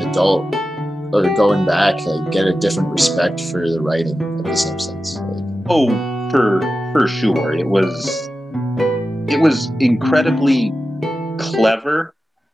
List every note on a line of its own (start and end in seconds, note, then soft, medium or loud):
0.00 0.76 D3 medium
0.00 2.25 E3 soft
0.00 0.52 F#4 medium
0.04 3.00 C#4 soft
0.04 2.96 E4 soft
0.53 1.24 A4 loud
0.77 1.49 D3 medium
1.24 1.48 G4 medium
1.49 2.75 D3 medium
1.49 2.97 F#4 medium
2.26 2.76 E3 medium
2.77 2.99 D3 medium
2.97 3.71 C#3 medium
2.97 4.19 E3 soft
2.97 4.42 E4 medium
3.01 4.41 B3 soft
4.20 4.43 E3 medium
4.45 5.15 F#2 medium
4.45 5.86 F#3 medium
4.45 5.86 A#3 medium
4.45 5.86 E4 medium
4.45 5.87 G4 medium
5.15 5.65 G2 medium
5.66 5.88 A#2 medium
5.87 6.60 B2 medium
5.87 8.75 B3 soft
5.87 7.33 F#4 medium
6.61 7.31 B2 medium
6.61 8.06 A4 medium
7.32 8.03 B2 medium
7.32 7.82 C#5 loud
7.82 8.05 D5 medium
8.04 8.54 C#3 medium
8.04 8.79 C#5 loud
8.54 8.77 B2 medium
8.77 10.22 A2 medium
8.77 10.26 E3 soft
8.77 10.23 G4 soft
8.77 8.96 B4 loud
9.28 11.01 A4 loud
9.51 10.01 B2 medium
10.02 10.25 C3 medium
10.25 11.71 D3 medium
10.25 11.02 F#3 soft
10.25 11.71 C4 soft
10.25 11.53 E4 soft
11.02 11.53 E3 medium
11.02 11.71 A4 medium
11.54 11.71 G4 medium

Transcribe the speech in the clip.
adult or going back, like get a different respect for the writing of The Simpsons. Like, Oh, for for sure. It was it was incredibly clever,